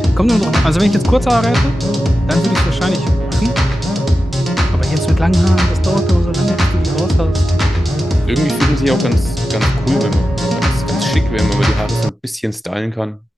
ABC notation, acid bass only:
X:1
M:4/4
L:1/16
Q:"Swing 16ths" 1/4=119
K:Bbdor
V:1 name="Acid bass" clef=bass
B,, B,,, F, B, C, A,, A, B,, B,, B,, B,, B,, C, A,, A, B,, | B,, B,,, F, B, C, A,, A, B,, B,, B,, B,, B,, C, A,, A, B,, | F,, F,,, C, F, G,, E,, E, F,, F,, F,, F,, F,, G,, E,, E, F,, | F,, F,,, C, F, G,, E,, E, F,, F,, F,, F,, F,, G,, E,, E, F,, |
B,, B,,, F, B, C, A,, A, B,, B,, B,, B,, B,, C, A,, A, B,, | B,, B,,, F, B, C, A,, A, B,, B,, B,, F, C, A,, B,, B,, E, |]